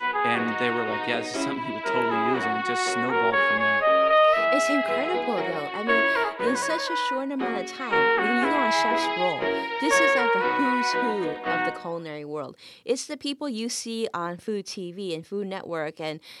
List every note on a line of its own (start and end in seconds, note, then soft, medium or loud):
0.00 0.17 F#2 medium
0.00 0.31 B3 medium
0.00 0.10 B4 medium
0.14 0.37 G#4 medium
0.34 0.67 G#1 medium
0.34 0.51 G#2 medium
0.34 0.51 D#3 medium
0.34 0.51 F#3 medium
0.34 0.51 B3 medium
0.34 0.82 D#4 medium
0.34 0.51 D#4 medium
0.34 1.12 F#4 medium
0.34 0.51 G#4 medium
0.83 1.18 B1 medium
0.83 1.01 F#3 medium
0.83 1.01 B3 medium
0.83 1.31 D#4 medium
0.87 1.02 D#4 medium
0.87 1.02 G#4 medium
1.11 1.25 F#3 medium
1.11 1.26 B3 medium
1.11 1.26 D#4 medium
1.11 1.26 G#4 medium
1.34 1.68 C#2 medium
1.34 1.50 C#3 medium
1.34 1.50 G#3 medium
1.34 1.50 C#4 medium
1.34 1.50 E4 medium
1.34 2.36 E4 medium
1.34 1.51 G#4 medium
1.84 2.19 G#1 medium
1.84 2.01 G#3 medium
1.84 2.01 C#4 medium
1.84 2.01 E4 medium
1.84 2.02 G#4 medium
1.84 2.12 A#4 medium
2.11 2.26 G#3 medium
2.11 2.26 C#4 medium
2.11 2.26 E4 medium
2.11 2.36 G#4 medium
2.11 2.26 G#4 medium
2.34 2.69 F#2 medium
2.34 2.51 F#3 medium
2.34 2.51 C#4 medium
2.34 2.51 F#4 medium
2.34 3.12 F#4 medium
2.34 3.13 F#4 medium
2.34 2.51 A#4 medium
2.85 3.20 C#2 medium
2.85 3.02 F#3 medium
2.85 3.02 C#4 medium
2.85 3.02 F#4 medium
2.85 3.02 A#4 medium
3.10 3.27 F#3 soft
3.10 3.32 A#4 medium
3.14 3.28 C#4 soft
3.14 3.28 F#4 medium
3.14 3.28 A#4 medium
3.32 3.83 G#4 medium
3.32 3.59 C#5 medium
3.37 3.70 F#2 medium
3.37 3.53 F#3 medium
3.37 3.53 C#4 medium
3.37 3.53 G#4 medium
3.37 3.53 A#4 medium
3.59 3.81 C#5 medium
3.82 4.03 F#3 soft
3.82 4.09 D#5 medium
3.86 4.19 C#2 medium
3.86 4.03 C#4 medium
3.86 4.03 G#4 medium
3.86 4.31 A#4 medium
3.86 4.04 A#4 medium
4.09 4.35 D#5 loud
4.33 4.53 E3 medium
4.33 4.53 G#3 medium
4.33 4.53 E4 medium
4.33 4.39 A#4 medium
4.33 5.12 E5 medium
4.37 4.71 E2 medium
4.37 4.53 B3 medium
4.37 5.39 G#4 medium
4.37 4.53 B4 medium
4.87 5.21 B1 medium
4.87 5.03 G#3 medium
4.87 5.04 B3 medium
4.87 5.04 E4 medium
4.87 5.04 B4 medium
5.12 5.28 G#3 medium
5.12 5.28 B3 medium
5.12 5.28 E4 medium
5.12 5.29 B4 medium
5.37 5.70 F#2 medium
5.37 5.54 F#3 medium
5.37 5.54 C#4 medium
5.37 5.54 E4 medium
5.37 5.89 F#4 medium
5.37 5.54 A#4 medium
5.87 6.21 C#2 loud
5.87 6.03 F#3 medium
5.87 6.04 C#4 medium
5.87 6.04 E4 medium
5.87 6.39 E4 medium
5.87 6.05 A#4 medium
5.87 6.17 C#5 loud
6.16 6.26 A#4 medium
6.24 6.27 G#4 medium
6.39 6.72 B1 medium
6.39 6.54 B2 medium
6.39 6.55 D#3 medium
6.39 6.55 F#3 medium
6.39 6.55 B3 medium
6.39 7.12 D#4 medium
6.39 6.55 D#4 medium
6.39 6.49 B4 medium
6.39 6.55 B4 medium
6.47 6.57 C#5 medium
6.55 6.64 B4 medium
6.62 6.71 C#5 medium
6.70 6.80 B4 medium
6.78 6.89 C#5 medium
6.88 7.16 B4 medium
7.39 7.57 F#1 loud
7.39 7.55 F#3 medium
7.39 7.56 A#3 medium
7.39 7.55 C#4 medium
7.39 8.37 F#4 medium
7.39 7.56 F#4 medium
7.39 7.56 G#4 medium
7.90 8.07 F#1 medium
7.90 8.06 A#3 medium
7.90 8.06 C#4 medium
7.90 8.06 F#4 medium
7.90 8.07 G#4 medium
7.90 8.20 A#4 loud
8.15 8.30 A#3 soft
8.15 8.31 C#4 medium
8.15 8.31 F#4 soft
8.15 8.46 F#4 medium
8.15 8.31 G#4 medium
8.41 8.58 E1 loud
8.41 8.56 E3 medium
8.41 8.57 G#3 medium
8.41 8.57 B3 medium
8.41 8.57 E4 medium
8.41 9.19 E4 medium
8.41 8.87 G#4 medium
8.41 8.57 G#4 medium
8.89 9.07 E1 medium
8.89 9.05 G#3 medium
8.89 9.06 B3 medium
8.89 9.06 E4 medium
8.89 9.37 G#4 loud
8.89 9.06 G#4 medium
9.40 9.59 F#1 loud
9.40 9.57 F#3 medium
9.40 9.56 C#4 medium
9.40 9.57 E4 medium
9.40 10.37 A#4 loud
9.40 9.57 A#4 medium
9.91 10.10 A#1 loud
9.91 10.08 F#3 medium
9.91 10.08 C#4 medium
9.91 10.08 E4 medium
9.91 10.08 A#4 medium
9.91 10.20 C#5 loud
10.19 10.43 A#4 medium
10.41 10.60 B1 loud
10.41 10.58 B2 medium
10.41 10.58 D#3 medium
10.41 10.58 F#3 medium
10.41 10.58 B3 medium
10.41 10.58 D#4 medium
10.41 10.92 F#4 medium
10.41 11.19 B4 medium
10.41 10.58 B4 medium
10.92 11.10 F#2 medium
10.92 11.09 F#3 medium
10.92 11.09 B3 medium
10.92 11.42 D#4 medium
10.92 11.09 D#4 medium
10.92 11.10 B4 medium
11.21 11.35 F#3 medium
11.21 11.35 B3 medium
11.21 11.35 D#4 medium
11.21 11.36 B4 medium
11.43 11.68 B1 loud
11.43 11.65 B2 medium
11.43 11.66 D#3 medium
11.43 11.65 F#3 medium
11.43 11.66 B3 medium
11.43 11.68 D#4 medium
11.43 11.66 D#4 medium
11.43 11.68 F#4 medium
11.43 11.66 B4 medium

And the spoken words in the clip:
and they were like, "Yeah, this is something we would totally use," and it just snowballed from there. It's incredible, though. I mean, in such a short amount of time, when you go on Chef's Roll, this is like the who's who of the culinary world. It's the people you see on Food TV and Food Network, and,